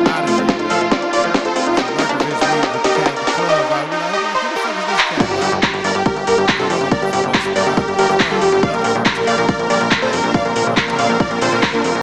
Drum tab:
CC |----------------|----------------|----------------|x---------------|
HH |xxoxxxoxxxoxoxox|xxoxxxoxxxoxxxox|----------------|xxoxxxoxxxoxxxox|
CP |----------------|----------------|--------------x-|----x-------x---|
SD |o---o---o---o---|o-o-o-o-o-o-o-o-|----------------|----------------|
BD |o---o---o---o---|o---o---o---o---|----------------|o---o---o---o---|

CC |----------------|----------------|----------------|
HH |xxoxxxoxxxo-oxox|xxo-xxoxxxoxxxox|xxoxxxoxxxoxoxox|
CP |----x-------x---|----x-------x---|----x-------x---|
SD |----------------|----------------|----------------|
BD |o---o---o---o---|o---o---o---o---|o---o---o---o---|